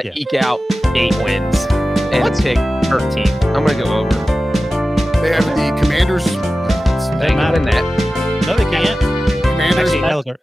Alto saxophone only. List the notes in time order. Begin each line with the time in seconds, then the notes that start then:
0.26 C5
0.42 A4
0.85 C5
1.20 C5
1.54 D5
2.56 E5
2.99 C5
3.42 A4
3.68 C#5
3.85 A4
4.28 C5
4.63 C5
4.72 D5
5.06 D5
5.27 A#4
5.49 C5
5.56 D5
5.92 C5
6.35 D5
6.70 E5
7.30 G4
7.68 G#4
7.73 A4
8.16 A4
8.59 B4
9.45 C5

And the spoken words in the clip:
to Yeah. eke out eight wins and What? pick 13. I'm going to go over. They have Okay. the Commanders. Uh, that's, They can matter. win that. Yeah. No, they can't. commanders. Actually, Ehlinger,